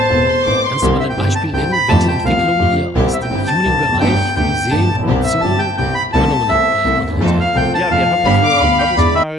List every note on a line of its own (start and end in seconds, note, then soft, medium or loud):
0.00 0.60 C5 medium
0.00 0.26 A5 medium
0.10 0.25 E1 soft
0.10 0.26 E1 soft
0.10 0.25 E2 soft
0.10 0.25 E3 soft
0.10 0.25 B3 soft
0.10 0.26 C4 soft
0.10 0.26 A4 soft
0.10 0.26 B4 soft
0.29 0.47 C6 medium
0.45 0.62 A1 medium
0.45 0.62 A1 soft
0.45 0.62 A2 soft
0.45 0.61 E3 soft
0.45 0.62 B3 soft
0.45 0.61 C4 soft
0.45 0.62 C4 soft
0.45 0.62 A4 soft
0.45 0.62 B4 soft
0.45 0.64 D6 medium
0.64 0.82 C6 medium
0.82 0.97 C2 medium
0.82 0.97 C3 medium
0.82 0.97 E3 medium
0.82 0.97 G3 medium
0.82 0.97 C4 medium
0.82 0.97 E4 medium
0.82 0.97 G4 medium
1.00 1.04 E5 medium
1.10 1.34 G5 medium
1.17 1.33 G1 soft
1.17 1.33 G1 medium
1.17 1.33 G2 soft
1.17 1.32 E3 soft
1.17 1.32 G3 soft
1.17 1.32 C4 soft
1.17 1.33 C4 soft
1.17 1.33 E4 soft
1.17 1.33 G4 soft
1.35 1.43 A5 medium
1.53 1.68 C2 soft
1.53 1.68 C2 medium
1.53 1.68 C3 soft
1.53 1.68 E3 soft
1.53 1.68 G3 soft
1.53 1.68 C4 soft
1.53 1.68 E4 soft
1.53 1.68 G4 soft
1.53 1.72 G5 medium
1.72 1.90 B5 medium
1.88 2.04 F2 medium
1.88 2.04 F3 medium
1.88 2.03 A3 medium
1.88 2.04 A3 medium
1.88 2.04 C4 medium
1.88 2.03 F4 medium
1.88 2.04 G4 medium
1.88 2.07 A5 medium
2.08 2.24 G5 medium
2.24 2.39 C2 medium
2.24 2.40 C3 medium
2.24 2.39 F3 soft
2.24 2.39 A3 soft
2.24 2.40 C4 soft
2.24 2.39 F4 soft
2.24 2.39 G4 soft
2.24 2.40 G4 medium
2.24 2.74 F5 medium
2.59 2.74 F2 soft
2.59 2.75 F2 medium
2.59 2.74 F3 medium
2.59 2.74 A3 soft
2.59 2.75 A3 soft
2.59 2.75 C4 soft
2.59 2.75 F4 soft
2.59 2.75 G4 medium
2.59 2.75 G4 soft
2.95 3.10 C2 medium
2.95 3.10 C3 medium
2.95 3.10 E3 medium
2.95 3.10 G3 medium
2.95 3.10 C4 medium
2.95 3.10 E4 medium
2.95 3.10 G4 medium
3.13 3.17 E5 medium
3.22 3.49 G5 medium
3.30 3.45 G1 medium
3.30 3.46 G1 medium
3.30 3.45 G2 medium
3.30 3.45 E3 soft
3.30 3.45 G3 soft
3.30 3.45 C4 soft
3.30 3.46 C4 soft
3.30 3.46 E4 soft
3.30 3.46 G4 soft
3.47 3.97 A5 medium
3.65 3.81 C2 soft
3.65 3.81 C2 medium
3.65 3.81 C3 medium
3.65 3.80 E3 soft
3.65 3.80 G3 soft
3.65 3.81 C4 soft
3.65 3.81 E4 soft
3.65 3.81 G4 soft
3.83 4.00 F1 soft
3.87 3.92 E2 soft
3.92 3.97 F2 medium
3.97 4.01 F#2 medium
3.97 4.35 G5 medium
4.01 4.16 G1 medium
4.01 4.16 G2 medium
4.01 4.16 D3 medium
4.01 4.16 A3 medium
4.01 4.16 B3 medium
4.01 4.16 G4 medium
4.01 4.16 A4 medium
4.36 4.52 D2 medium
4.36 4.52 D3 medium
4.36 4.51 A3 soft
4.36 4.52 B3 soft
4.36 4.52 G4 soft
4.36 4.52 A4 soft
4.36 4.73 G5 medium
4.71 4.87 G1 soft
4.71 4.87 G1 medium
4.71 4.87 G2 medium
4.71 4.86 D3 soft
4.71 4.86 A3 soft
4.71 4.87 B3 soft
4.71 4.87 G4 soft
4.71 4.87 A4 medium
4.71 4.96 A5 medium
4.90 4.98 A1 soft
4.90 5.07 A#1 soft
4.99 5.03 A#1 medium
5.03 5.08 B1 medium
5.03 5.22 C2 medium
5.07 5.23 C2 medium
5.07 5.23 C3 medium
5.07 5.23 E3 medium
5.07 5.23 G3 medium
5.07 5.22 C4 medium
5.07 5.23 C4 medium
5.07 5.23 E4 medium
5.07 5.23 G4 medium
5.24 5.41 E5 medium
5.41 5.58 G1 medium
5.41 5.58 G2 medium
5.41 5.58 E3 soft
5.41 5.58 G3 soft
5.41 5.58 C4 soft
5.41 5.58 E4 soft
5.41 5.58 G4 medium
5.41 5.58 G4 soft
5.41 5.61 A5 medium
5.59 5.76 G5 medium
5.77 5.93 C2 medium
5.77 5.94 C2 medium
5.77 5.93 C3 medium
5.77 5.93 E3 soft
5.77 5.93 G3 soft
5.77 5.94 C4 soft
5.77 5.94 E4 soft
5.77 5.93 G4 soft
5.77 5.94 G4 soft
5.77 5.95 G5 medium
5.95 6.03 B5 medium
6.13 6.29 C2 medium
6.13 6.29 C3 medium
6.13 6.29 E3 medium
6.13 6.29 A3 medium
6.13 6.29 C4 medium
6.13 6.29 E4 medium
6.13 6.29 A4 medium
6.13 6.50 A5 medium
6.49 6.64 C2 medium
6.49 6.65 C2 soft
6.49 6.65 C3 medium
6.49 6.64 E3 soft
6.49 6.64 A3 soft
6.49 6.65 C4 soft
6.49 6.65 E4 soft
6.49 6.65 A4 soft
6.49 6.98 E5 medium
6.84 7.00 C2 medium
6.84 7.00 C3 medium
6.84 6.99 E3 soft
6.84 6.99 A3 soft
6.84 7.00 C4 soft
6.84 7.00 E4 soft
6.84 7.00 A4 soft
6.84 7.00 A4 medium
7.03 7.20 D#2 soft
7.07 7.11 D2 medium
7.11 7.16 D#2 medium
7.16 7.20 E2 medium
7.20 7.35 F2 loud
7.20 7.35 F2 medium
7.20 7.36 F3 medium
7.20 7.35 A3 medium
7.20 7.35 C4 medium
7.20 7.36 C4 medium
7.20 7.35 F4 medium
7.20 7.35 A4 medium
7.40 7.57 F5 medium
7.54 7.70 C2 medium
7.54 7.70 C3 medium
7.54 7.70 F3 soft
7.54 7.70 A3 soft
7.54 7.70 C4 soft
7.54 7.70 F4 soft
7.54 7.70 A4 medium
7.54 7.73 G5 medium
7.75 7.92 A5 medium
7.89 8.05 F2 medium
7.89 8.05 F3 medium
7.89 8.05 A3 soft
7.89 8.05 C4 soft
7.89 8.06 C4 soft
7.89 8.06 F4 soft
7.89 8.05 A4 medium
7.89 8.06 A4 medium
7.89 8.94 F5 medium
8.24 8.40 G1 medium
8.24 8.41 G1 medium
8.24 8.41 G2 medium
8.24 8.41 D3 medium
8.24 8.41 G3 medium
8.24 8.41 B3 medium
8.24 8.41 D4 medium
8.24 8.41 G4 medium
8.24 8.33 B5 medium
8.43 8.60 D6 medium
8.60 8.76 D2 medium
8.60 8.76 D2 soft
8.60 8.76 D3 soft
8.60 8.76 G3 soft
8.60 8.76 B3 soft
8.60 8.76 D4 soft
8.60 8.76 G4 medium
8.60 8.76 G4 soft
8.60 9.24 B5 medium
8.79 8.96 G5 medium
8.96 9.12 E2 medium
8.96 9.12 E2 soft
8.96 9.12 D3 soft
8.96 9.13 E3 medium
8.96 9.12 G#3 soft
8.96 9.12 B3 soft
8.96 9.12 D4 soft
8.96 9.12 E4 soft
8.96 9.13 E4 soft
8.96 9.12 G#4 medium
8.96 9.14 D5 medium
9.15 9.24 E5 medium